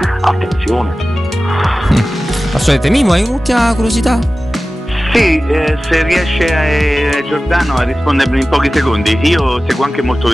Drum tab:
HH |x-------x-------x-------x-------|x-------x-------x-------x-------|x-------x-------x-------x-------|x-------x-------x-------x-------|
SD |------------------------oooooooo|------------o-----------o-------|------------o-----------------o-|------------o-----------o-------|
BD |o-----o-------------o-----------|o-----o-------------o-----------|o-----o-------------o-----------|o-----o-------------o-----------|